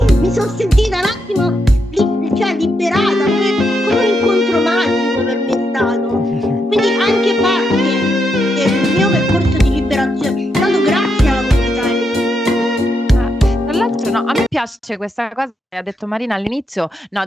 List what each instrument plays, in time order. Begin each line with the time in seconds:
0.08 felt piano A#2 F3 C#4, kick, closed hi-hat
0.41 closed hi-hat
0.71 kick, closed hi-hat
1.03 cross-stick, closed hi-hat
1.35 felt piano A#2 F3 C#4, closed hi-hat
1.67 kick, closed hi-hat
1.99 felt piano G#3 C4 F4
2.30 felt piano G#3 C4 F4
2.62 felt piano G#3 C4 F4
2.94 felt piano G#3 C4 F4, lead electric guitar G4
3.26 felt piano G#3 C4 F4, lead electric guitar G#4
3.58 felt piano G#3 C4 F4, lead electric guitar C5
3.90 felt piano A#3 C#4 F4, lead electric guitar A#4
4.21 felt piano A#3 C#4 F4
4.53 felt piano A#3 C#4 F4
4.85 felt piano A#3 C#4 F4
5.17 felt piano A#3 C#4 F4
5.49 felt piano A#3 C#4 F4
5.79 felt piano A#3 C#4 G4
6.11 felt piano A#3 C#4 G4
6.43 felt piano A#3 C#4 G4
6.75 felt piano A#3 C#4 G4, lead electric guitar A#4
7.06 felt piano A#3 C#4 G4
7.38 felt piano A#3 C#4 G4
7.70 felt piano G3 C4 E4, lead electric guitar C5
8.02 felt piano G3 C4 E4
8.33 felt piano G3 C4 E4
8.40 lead electric guitar A#4
8.65 felt piano G3 C4 E4, lead electric guitar C5, snare
8.83 snare
8.97 felt piano G3 C4 E4, high tom
9.13 mid tom
9.28 felt piano G3 C4 E4, mid tom
9.45 floor tom
9.59 felt piano G#3 C4 F4, kick, closed hi-hat
9.92 felt piano G#3 C4 F4, closed hi-hat
10.23 felt piano G#3 C4 F4, closed hi-hat
10.55 felt piano G#3 C4 F4, lead electric guitar G4, cross-stick, closed hi-hat
10.87 felt piano G#3 C4 F4, lead electric guitar G#4, closed hi-hat
11.19 felt piano G#3 C4 F4, lead electric guitar C5, kick, closed hi-hat
11.50 felt piano A#3 C#4 F4, lead electric guitar A#4, kick, closed hi-hat
11.82 felt piano A#3 C#4 F4, closed hi-hat
12.14 felt piano A#3 C#4 F4, closed hi-hat
12.45 felt piano A#3 C#4 F4, cross-stick, closed hi-hat
12.77 felt piano A#3 C#4 F4, closed hi-hat
13.09 felt piano A#3 C#4 F4, kick, closed hi-hat
13.41 felt piano A#3 C#4 G4, kick, closed hi-hat
13.73 felt piano A#3 C#4 G4, closed hi-hat
14.05 felt piano A#3 C#4 G4, cross-stick, closed hi-hat
14.36 felt piano A#3 C#4 G4, lead electric guitar A#4, cross-stick, closed hi-hat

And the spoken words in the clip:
Mi sono sentita un attimo li- cioè, liberata, come, come un incontro magico per me è stato. Quindi anche parte del mio percorso di liberazione è stato grazie alla comunità LGBT. Ah, tra l'altro no, a me piace questa cosa che ha detto Marina all'inizio, no,